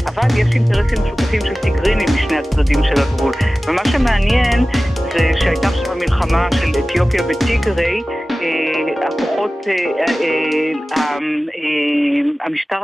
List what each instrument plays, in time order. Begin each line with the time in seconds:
0.00 finger snap, closed hi-hat
0.07 closed hi-hat
0.22 analog synth bass A#2, closed hi-hat
0.30 kick, snare, closed hi-hat
0.52 finger snap, closed hi-hat
0.67 closed hi-hat
0.74 analog synth bass D#1, synth pluck A#4, kick, closed hi-hat
0.89 closed hi-hat
0.96 analog synth bass D#1, synth stab C#4 D#4 F4 G4 A#4, closed hi-hat
1.18 synth pluck A#4, kick, snare, closed hi-hat
1.33 kick
1.41 synth stab C#4 D#4 F4 G4 A#4, closed hi-hat
1.55 synth pluck C5, finger snap
1.63 synth stab C#4 D#4 F4 G4 A#4, kick, closed hi-hat
1.78 finger snap
1.85 analog synth bass D#1, synth stab C#4 D#4 F4 G4 A#4, synth pluck A#4, closed hi-hat
2.00 closed hi-hat
2.07 kick, snare, closed hi-hat
2.22 synth pluck G4
2.30 finger snap, closed hi-hat
2.44 closed hi-hat
2.52 analog synth bass G#1, kick, closed hi-hat
2.67 closed hi-hat
2.74 analog synth bass G#1, synth stab C4 D#4 G4 G#4 A#4, closed hi-hat
2.96 synth pluck A#4, kick, snare, closed hi-hat
3.11 kick
3.18 synth stab C4 D#4 G4 G#4 A#4, closed hi-hat
3.33 synth pluck A#4, finger snap
3.41 analog synth bass G#2, kick, closed hi-hat
3.56 finger snap, closed hi-hat
3.63 synth pluck G#4, closed hi-hat
3.78 closed hi-hat
3.85 kick, snare, closed hi-hat
4.00 analog synth bass D#1, synth pluck G4
4.07 finger snap, closed hi-hat
4.22 closed hi-hat
4.29 analog synth bass A#1, synth pluck C#5, kick, closed hi-hat
4.44 closed hi-hat
4.52 analog synth bass A#1, synth stab C4 C#4 F4 G#4 A#4, closed hi-hat
4.74 synth pluck C#5, kick, snare, closed hi-hat
4.89 kick
4.96 synth stab C4 C#4 F4 G#4 A#4, closed hi-hat
5.11 synth pluck D#5, finger snap
5.18 synth stab C4 C#4 F4 G#4 A#4, kick, closed hi-hat
5.33 finger snap
5.41 analog synth bass A#1, synth stab C4 C#4 F4 G#4 A#4, synth pluck C#5, closed hi-hat
5.56 closed hi-hat
5.63 kick, snare, closed hi-hat
5.78 synth pluck C5
5.85 finger snap, closed hi-hat
6.00 closed hi-hat
6.07 analog synth bass A#1, kick, closed hi-hat
6.22 closed hi-hat
6.30 analog synth bass A#1, synth stab C4 C#4 F4 G#4 A#4, closed hi-hat
6.52 synth pluck C#5, kick, snare, closed hi-hat
6.67 kick, closed hi-hat
6.74 synth stab C4 C#4 F4 G#4 A#4, closed hi-hat
6.89 synth pluck C5, finger snap
6.96 analog synth bass A#2, kick, closed hi-hat
7.11 finger snap, closed hi-hat
7.18 synth stab C4 C#4 F4 G#4 A#4, synth pluck A#4, closed hi-hat
7.33 closed hi-hat
7.41 kick, snare, closed hi-hat
7.56 analog synth bass C#2, synth pluck G#4
7.63 finger snap, closed hi-hat
7.78 closed hi-hat
7.85 analog synth pad D#4, synth pluck A#4, closed hi-hat
7.98 analog synth pad C#5, closed hi-hat
8.07 synth stab C#4 D#4 F4 G4 A#4
8.17 analog synth pad G5
8.30 synth pluck A#4, snare, closed hi-hat
8.44 closed hi-hat
8.52 synth stab C#4 D#4 F4 G4 A#4
8.67 synth pluck C5
8.74 synth stab C#4 D#4 F4 G4 A#4, closed hi-hat
8.96 synth stab C#4 D#4 F4 G4 A#4, synth pluck A#4
9.11 closed hi-hat
9.19 snare, closed hi-hat
9.34 synth pluck G4
9.63 analog synth pad C4, closed hi-hat
9.75 analog synth pad G#4, closed hi-hat
9.85 synth stab C4 D#4 G4 G#4 A#4
10.07 synth pluck A#4, snare, closed hi-hat
10.22 closed hi-hat
10.30 synth stab C4 D#4 G4 G#4 A#4
10.44 synth pluck A#4
10.52 closed hi-hat
10.74 synth pluck G#4
10.89 closed hi-hat
10.96 snare, closed hi-hat
11.11 synth pluck G4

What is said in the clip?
אבל יש אינטרסים משותפים של טיגרינים משני הצדדים של הגבול. ומה שמעניין זה שהייתה עכשיו המלחמה של אתיופיה בטיגרי, אה, הכוחות, המשטר